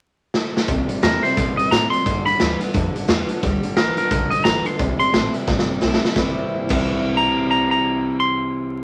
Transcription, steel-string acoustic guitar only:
0.69 1.35 C3 medium
1.03 1.22 E3 medium
1.03 1.23 G3 medium
1.03 1.23 C4 medium
1.03 1.22 E4 medium
1.23 1.38 C4 soft
1.23 1.37 E4 medium
1.38 1.71 E3 medium
1.72 2.05 F3 medium
2.07 2.40 G3 medium
2.41 2.60 G3 medium
2.41 2.61 B3 medium
2.41 2.60 F4 loud
2.61 2.75 B3 medium
2.61 2.74 F4 medium
2.74 3.40 D3 medium
3.08 3.28 G3 medium
3.08 3.28 B3 medium
3.08 3.28 F4 loud
3.29 3.43 B3 medium
3.29 3.42 F4 medium
3.43 3.76 G3 medium
3.77 3.97 G3 medium
3.77 3.97 B3 medium
3.77 3.97 F4 medium
3.98 4.12 B3 medium
3.98 4.11 F4 medium
4.12 4.77 D3 loud
4.46 4.65 G3 medium
4.46 4.66 B3 medium
4.46 4.65 F4 medium
4.67 4.80 B3 soft
4.67 4.79 F4 medium
4.80 5.45 C3 medium
5.14 5.33 E3 medium
5.14 5.34 G3 medium
5.14 5.34 C4 medium
5.14 5.33 E4 loud
5.34 5.48 C4 soft
5.34 5.47 E4 medium
5.48 6.13 G2 medium
5.81 6.01 E3 medium
5.81 6.01 G3 medium
5.81 6.01 C4 medium
5.81 6.01 E4 medium
6.02 6.16 C4 soft
6.02 6.15 E4 medium
6.15 6.69 C3 medium
6.15 6.70 E3 medium
6.15 6.71 G3 medium
6.15 6.71 C4 medium
6.15 6.72 E4 medium
6.69 8.83 C3 medium
6.69 8.83 E3 medium
6.69 8.83 G3 medium
6.69 8.83 C4 medium
6.69 8.83 E4 loud

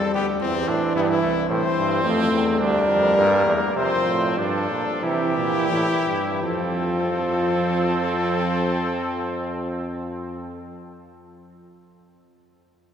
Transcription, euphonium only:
0.00 0.40 G3 loud
0.42 1.47 E3 loud
1.49 2.05 E3 loud
2.04 2.61 A3 loud
2.59 3.58 G3 loud
3.75 4.67 F3 loud
5.03 5.67 E3 loud
5.71 6.41 E3 loud
6.42 10.72 F3 loud

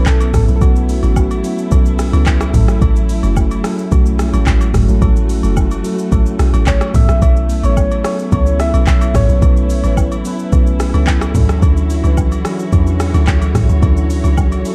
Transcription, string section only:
0.00 11.31 A3 medium
0.00 2.50 B3 medium
0.00 4.70 E4 medium
2.54 6.90 F#3 medium
4.74 6.92 F#4 medium
6.94 11.31 B3 medium
6.94 14.74 E4 medium
11.35 14.74 E3 medium
11.35 14.74 F#4 medium
11.35 14.74 C#5 medium

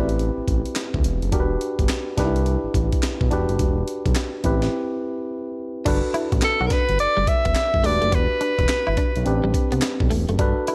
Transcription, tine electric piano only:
0.00 1.30 C4 medium
0.00 1.30 E4 medium
0.00 1.30 G4 medium
0.00 1.31 B4 medium
1.32 2.16 D4 medium
1.32 2.18 F#4 medium
1.32 2.17 G4 medium
1.32 1.42 A#4 medium
1.40 2.18 B4 medium
2.17 3.29 D4 medium
2.17 2.26 D#4 medium
2.17 3.29 G4 medium
2.17 3.30 B4 medium
2.24 3.32 E4 medium
3.30 4.42 D4 medium
3.30 4.42 F#4 medium
3.30 4.43 G4 medium
3.30 4.43 B4 medium
4.44 5.83 C4 medium
4.44 5.83 E4 medium
4.44 5.84 G4 medium
4.44 5.84 B4 medium
5.85 7.80 D4 medium
5.85 7.80 F#4 medium
5.85 7.81 A4 medium
5.85 7.81 B4 medium
7.84 9.22 D4 medium
7.84 9.23 F#4 medium
7.84 9.23 G4 medium
7.84 9.24 B4 medium
9.25 10.36 C4 medium
9.25 10.37 D4 medium
9.25 10.37 G4 medium
9.25 10.37 B4 medium
10.39 10.74 D4 medium
10.39 10.74 F#4 medium
10.39 10.74 A4 medium
10.39 10.74 B4 medium

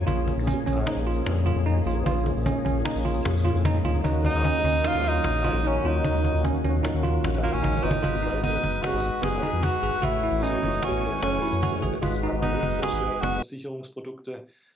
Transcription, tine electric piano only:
0.07 0.30 F4 medium
0.47 0.59 C#4 medium
0.66 0.78 C#4 medium
0.87 0.98 D#4 medium
1.07 1.30 F4 medium
1.46 1.58 F4 medium
1.66 1.78 D#4 medium
1.87 1.98 F4 medium
2.06 2.30 F4 medium
2.46 2.58 C#4 medium
2.65 2.77 C#4 medium
2.85 2.97 D#4 medium
3.05 3.29 F4 medium
3.45 3.57 F4 medium
3.65 3.77 D#4 medium
3.85 3.97 F4 medium
4.04 4.28 D#4 medium
4.45 4.56 C#4 medium
4.65 4.77 C#4 medium
4.85 4.97 D#4 medium
5.05 5.28 F4 medium
5.44 5.56 F4 medium
5.64 5.76 D#4 medium
5.85 5.96 F4 medium
6.05 6.28 D#4 medium
6.44 6.56 C#4 medium
6.64 6.76 C#4 medium
6.83 6.95 D#4 medium
7.03 7.27 F4 medium
7.43 7.55 F4 medium
7.63 7.75 D#4 medium
7.83 7.95 F4 medium
8.03 8.15 F4 medium
8.23 8.35 D#4 medium
8.43 8.67 B3 medium
8.83 9.06 F#4 medium
9.22 9.34 B3 medium
9.43 9.54 D#4 medium
9.63 9.74 F#4 medium
9.83 9.95 G#4 medium
10.02 10.14 F#4 medium
10.23 10.35 E4 medium
10.43 10.66 C#4 medium
10.83 11.06 F#4 medium
11.23 11.34 C#4 medium
11.42 11.54 E4 medium
11.62 11.74 F#4 medium
11.82 11.94 G#4 medium
12.02 12.14 F4 medium
12.23 12.35 D#4 medium
12.43 12.66 B3 medium
12.82 13.06 F#4 medium
13.23 13.34 B3 medium

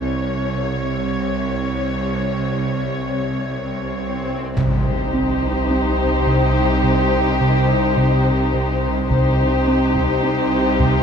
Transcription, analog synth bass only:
4.57 4.91 C3 medium
5.14 5.48 C4 medium
5.70 6.04 C4 soft
6.27 6.61 C3 medium
6.84 7.17 C3 soft
7.41 7.74 C3 medium
7.97 8.31 C3 medium
8.54 8.88 C3 soft
9.10 9.44 C3 medium
9.67 10.01 C4 medium
10.23 10.57 C4 soft
10.80 11.02 C3 medium

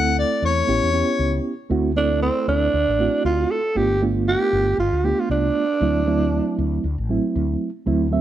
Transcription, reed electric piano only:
0.00 0.67 A3 medium
0.00 0.68 C4 medium
0.00 0.67 E4 medium
0.00 0.68 A4 medium
0.67 0.89 B3 medium
0.67 0.89 C#4 medium
0.67 0.89 E4 medium
0.67 0.89 G4 medium
0.93 1.52 B3 medium
0.93 1.52 C#4 medium
0.93 1.53 E4 medium
0.93 1.53 G4 medium
1.70 1.90 A3 medium
1.70 1.91 C4 medium
1.70 1.91 E4 medium
1.70 1.91 F#4 medium
1.96 2.74 A3 medium
1.96 2.74 C4 medium
1.96 2.74 E4 medium
1.96 2.74 A4 medium
2.99 3.58 A3 medium
2.99 3.58 C4 medium
2.99 3.58 E4 medium
2.99 3.59 F#4 medium
3.75 3.96 A3 medium
3.75 3.96 B3 medium
3.75 3.96 D4 medium
3.75 3.97 F4 medium
4.01 4.79 A3 medium
4.01 4.79 B3 medium
4.01 4.80 D4 medium
4.01 4.80 F4 medium
5.04 5.63 A3 medium
5.04 5.63 B3 medium
5.04 5.64 D4 medium
5.04 5.64 F4 medium
5.80 6.01 F#3 medium
5.80 6.01 A3 medium
5.80 6.02 C4 medium
5.80 6.02 E4 medium
6.06 6.84 F#3 medium
6.06 6.85 A3 medium
6.06 6.85 C4 medium
6.06 6.85 E4 loud
7.09 7.68 F#3 medium
7.09 7.68 A3 medium
7.09 7.69 C4 medium
7.09 7.69 E4 medium
7.86 8.06 F#3 medium
7.86 8.07 A3 medium
7.86 8.07 C4 medium
7.86 8.07 E4 loud
8.11 8.21 F#3 medium
8.11 8.21 A3 medium
8.11 8.21 C4 medium
8.11 8.21 E5 medium

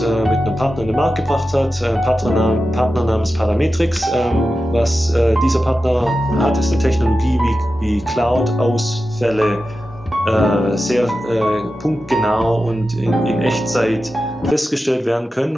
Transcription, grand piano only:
0.00 2.25 A3 soft
0.00 2.28 C#4 soft
0.00 2.30 D4 soft
0.00 2.29 E4 soft
0.00 2.30 F#4 medium
0.00 2.30 C#5 medium
0.00 0.27 E5 medium
0.25 0.92 F#5 medium
0.94 1.28 F#5 medium
1.28 1.91 A5 medium
1.96 2.26 F#5 medium
2.22 4.28 G3 soft
2.22 4.30 A3 soft
2.30 4.34 F#3 soft
2.30 4.32 D4 soft
2.30 3.26 E5 medium
4.02 5.31 G5 medium
4.31 6.34 G3 soft
4.31 6.35 A#3 soft
4.31 6.35 C#4 soft
4.37 6.37 F4 soft
5.36 5.98 C6 medium
6.06 6.38 A#5 medium
6.29 10.32 F#3 soft
6.29 10.35 A3 soft
6.36 8.33 C#4 soft
6.36 10.42 E4 soft
6.41 7.08 G#5 medium
7.06 7.35 A5 medium
7.39 8.02 B5 medium
8.06 9.02 A5 medium
8.35 10.37 C#4 soft
8.35 10.40 F#4 soft
9.41 10.04 D6 medium
10.12 10.40 C#6 medium
10.34 12.39 F#3 soft
10.34 12.41 A3 soft
10.38 12.42 C#4 soft
10.38 12.42 D4 medium
10.44 11.12 A5 medium
11.09 11.42 B5 medium
11.41 12.05 C#6 medium
12.11 13.14 A#5 medium
13.06 14.42 F3 soft
13.06 14.42 G#3 soft
13.06 14.44 C4 soft
13.11 14.45 D4 medium
13.11 13.45 G5 medium
13.46 14.15 A#5 medium
14.15 14.47 G#5 medium
14.42 14.51 E3 soft
14.42 14.51 G#3 soft
14.46 14.51 B3 soft
14.46 14.51 C#4 medium
14.46 14.51 F#5 medium

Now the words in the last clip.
äh, mit einem Partner in den Markt gebracht hat, ein Partner, Partner namens Parametrix. Ähm, was äh, dieser Partner hat, ist eine Technologie, wie, wie Cloud-Ausfälle äh, sehr punktgenau und in, in, Echtzeit festgestellt werden können.